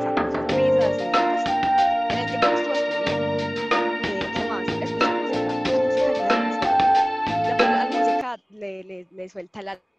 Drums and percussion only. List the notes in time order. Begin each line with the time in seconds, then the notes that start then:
0.17 floor tom
0.34 floor tom
0.49 kick, closed hi-hat
0.81 closed hi-hat
0.98 closed hi-hat
1.13 cross-stick, closed hi-hat
1.46 kick, closed hi-hat
1.63 kick, closed hi-hat
1.78 closed hi-hat
2.10 kick, closed hi-hat
2.27 closed hi-hat
2.42 cross-stick, closed hi-hat
2.74 closed hi-hat
2.91 closed hi-hat
3.06 kick, closed hi-hat
3.39 closed hi-hat
3.56 cross-stick, closed hi-hat
3.71 cross-stick, closed hi-hat
4.03 kick, closed hi-hat
4.21 kick, closed hi-hat
4.36 kick, closed hi-hat
4.68 kick, closed hi-hat
4.86 closed hi-hat
5.00 cross-stick, closed hi-hat
5.33 closed hi-hat
5.49 closed hi-hat
5.65 kick, closed hi-hat
5.97 closed hi-hat
6.15 closed hi-hat
6.30 cross-stick, closed hi-hat
6.62 kick, closed hi-hat
6.80 kick, closed hi-hat
6.95 closed hi-hat
7.27 kick, closed hi-hat
7.44 closed hi-hat
7.59 cross-stick, closed hi-hat
7.92 closed hi-hat
8.08 closed hi-hat